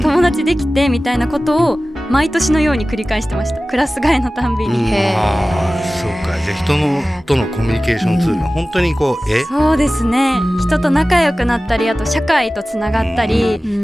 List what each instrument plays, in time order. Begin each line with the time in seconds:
Already playing: synth keys G#3 B3 D#4 F#4
0.05 soft synth lead C#4
0.22 fm bass B1, synth keys G#3 B3 D#4 F#4
0.32 soft synth lead D#4
0.50 fm bass G#1
0.59 fm bass C#2, soft synth lead C#4
0.87 fm bass D#2
1.13 fm bass B1, synth keys A3 C#4 D4 F#4, soft synth lead D#4
1.21 synth keys D#4
1.41 fm bass B2
1.58 fm bass B2
1.95 fm bass B1, synth keys A3 C#4 D#4 F#4
2.13 fm bass B1
2.39 fm bass C#2, synth keys A3 C#4 D#4 F#4
2.51 fm bass B1
2.68 fm bass C#2
2.77 fm bass F#1, synth keys F#5
3.05 fm bass F#1
3.14 synth keys A5
3.22 fm bass G#1
3.31 fm bass C#2, synth keys B3 D#4 E4 G#4, soft synth lead E5
3.61 soft synth lead F#5
3.77 fm bass B1
3.87 fm bass B1, soft synth lead G#5
4.04 fm bass B1
4.41 fm bass C#2, soft synth lead B5
4.69 soft synth lead G#5
4.86 fm bass G#1
4.97 soft synth lead F#5
5.22 fm bass C#2, synth keys B3 D#4 E4 G#4, soft synth lead E5
5.40 fm bass B1
5.49 fm bass E2, synth keys D#3 B3 F#4 G#4
5.95 fm bass D#2
6.05 fm bass D#2
6.22 fm bass D#2
6.60 fm bass E2
7.04 fm bass E2
7.14 fm bass D#2
7.32 fm bass D#2
7.40 synth keys B3 D#4 F#4 G#4
7.59 fm bass G#1
7.68 fm bass C#2, synth keys B3 D#4 E4 G#4, soft synth lead E5
7.97 soft synth lead F#5
8.13 fm bass B1
8.23 fm bass B1, soft synth lead G#5
8.41 fm bass B1
8.78 fm bass C#2, soft synth lead B5
9.22 fm bass G#1
9.33 soft synth lead C#6
9.59 fm bass C#2, synth keys B3 D#4 E4 G#4
9.77 fm bass F#1
9.86 fm bass B1, synth keys C#4 D#4 F#4 G#4, soft synth lead D#6
9.94 synth keys A4
10.31 fm bass A1
10.41 fm bass A1
10.58 fm bass A1
10.69 synth keys D#5
10.96 fm bass B1, synth keys F#5
11.24 synth keys F#5
11.40 fm bass B1
11.51 synth keys A5
11.68 fm bass A1
11.77 synth keys C#4 D#4 F#4 A4 C#6
11.95 fm bass A1
12.05 fm bass D2, synth keys C#4 E4 F#4 A4, soft synth lead D5
12.33 soft synth lead E5
12.50 fm bass C#2
12.87 fm bass C#2
13.14 fm bass D2, soft synth lead F#5
13.31 fm bass D2
13.41 synth keys C#4 E4 F#4 A4, soft synth lead F#5